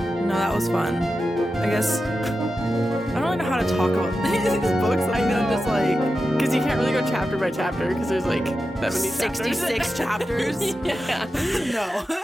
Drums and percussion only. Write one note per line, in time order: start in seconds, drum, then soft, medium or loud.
0.33 snare medium
0.51 concert bass drum medium
0.51 snare medium
0.68 snare medium
0.84 snare medium
1.02 concert bass drum medium
1.02 snare medium
1.19 snare medium
1.36 snare medium
1.53 concert bass drum medium
1.53 snare medium
1.71 snare medium
1.88 snare medium
2.05 concert bass drum medium
2.05 snare medium
2.39 snare medium
2.57 concert bass drum medium
2.57 snare medium
3.08 concert bass drum medium
3.08 snare medium
3.60 concert bass drum medium
3.60 snare medium
3.60 crash medium
3.77 snare medium
3.94 snare medium
4.12 concert bass drum medium
4.12 snare medium
4.46 snare medium
4.62 concert bass drum medium
4.62 snare medium
4.79 snare medium
4.97 snare medium
5.14 concert bass drum medium
5.14 snare medium
5.32 snare medium
5.49 snare medium
5.66 concert bass drum medium
5.66 snare medium
5.83 snare medium
6.01 snare medium
6.17 concert bass drum medium
6.17 snare medium
6.52 snare medium
6.69 concert bass drum medium
6.69 snare medium
6.86 snare medium
7.03 snare medium
7.21 concert bass drum medium
7.21 snare medium
7.38 snare medium
7.55 snare medium
7.72 concert bass drum medium
7.72 snare medium
7.72 crash soft
7.89 snare medium
8.07 snare medium
8.24 concert bass drum medium
8.24 snare medium
8.59 snare medium
8.75 concert bass drum medium
8.75 snare medium
8.93 snare medium
9.11 snare medium
9.28 concert bass drum medium
9.28 snare medium
9.45 snare medium
9.62 snare medium
9.78 concert bass drum medium
9.78 snare medium
9.96 snare medium
10.13 snare soft
10.30 concert bass drum medium
10.30 snare medium
10.65 snare medium
10.82 concert bass drum medium
10.82 snare medium
11.34 concert bass drum medium
11.34 snare medium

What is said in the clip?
No, that was fun. I guess I don't really know how to talk about these books other I than just like Because you can't really go chapter by chapter because there's like 70 66 chapters. yeah. no.